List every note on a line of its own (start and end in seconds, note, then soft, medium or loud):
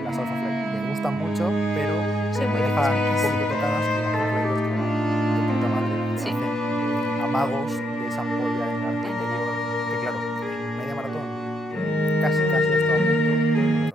0.00 1.22 C#3 soft
0.08 0.66 A#3 medium
0.08 1.20 E4 medium
0.64 2.39 G#3 medium
1.21 3.49 G#2 medium
1.21 2.33 D#4 medium
1.21 2.37 G#4 medium
2.35 3.51 B3 medium
2.35 3.51 D#4 medium
2.35 3.52 B4 medium
3.51 6.23 A2 medium
3.51 4.78 A3 medium
3.51 4.75 D#4 medium
3.51 4.15 C5 medium
4.13 4.45 A4 medium
4.44 4.75 G4 medium
4.76 5.51 D4 medium
4.76 6.29 D#4 medium
4.76 6.24 F4 medium
5.50 6.25 C4 soft
6.26 11.49 A#2 soft
6.26 7.51 D4 medium
6.26 7.68 D4 soft
6.26 7.69 B4 medium
7.67 9.08 D4 soft
7.67 11.50 D4 soft
7.67 11.09 A#4 medium
9.07 10.43 A#4 medium
10.42 11.11 G#4 soft
11.09 11.74 F#4 soft
11.74 12.82 D#3 medium
11.74 11.83 F#3 medium
11.74 12.38 G#3 medium
11.74 13.56 A#4 medium
12.36 12.97 F#3 medium
12.36 12.45 F#3 medium
12.96 13.91 D#3 medium
12.96 13.05 F#3 medium
12.96 13.91 A#3 medium
13.55 13.65 F#3 medium
13.55 13.91 G#4 medium